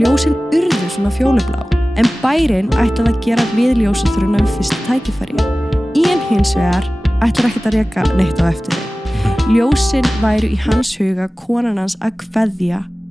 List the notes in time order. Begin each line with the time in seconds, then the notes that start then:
0.00 D3 D4 E5
0.05 D2 F4 A4 C5, closed hi-hat
0.71 G4, snare, clap, closed hi-hat
1.05 C2
1.25 G4
1.37 F4, closed hi-hat
1.71 C2 F4, kick
2.04 snare, clap, closed hi-hat
2.38 A1, closed hi-hat
2.67 C3 C4
2.72 C2 E4 G4 A4, kick, closed hi-hat
2.77 A4
3.06 kick
3.36 G4, snare, clap, closed hi-hat
3.72 A1
3.93 G4
4.05 E4, kick, closed hi-hat
4.35 A1 C3 C4 E4 G4, kick
4.40 G4 G#4
4.47 A4
4.71 snare, clap, closed hi-hat
5.05 G1, closed hi-hat
5.32 D3 A3
5.37 D2 F4 A4 E5, kick, closed hi-hat
5.42 C5
5.73 kick
6.05 G4, snare, clap, closed hi-hat
6.39 C2, kick
6.55 G4
6.71 F4, closed hi-hat
7.04 C2 F4, kick
7.38 snare, clap, closed hi-hat
7.72 A1, closed hi-hat
8.00 C3 A#3 A4
8.05 C2 D4 E4, kick, closed hi-hat
8.10 C5
8.38 kick, closed hi-hat
8.71 G4, snare, clap, closed hi-hat
9.05 A#1, snare
9.25 G4
9.38 E4, kick, closed hi-hat
9.72 A#1 G4, kick
9.91 A1
10.04 C2, snare, clap, closed hi-hat
10.38 C#2, closed hi-hat
10.65 D3 D4
10.70 D2 F4 A4 E5, kick, closed hi-hat
10.75 C5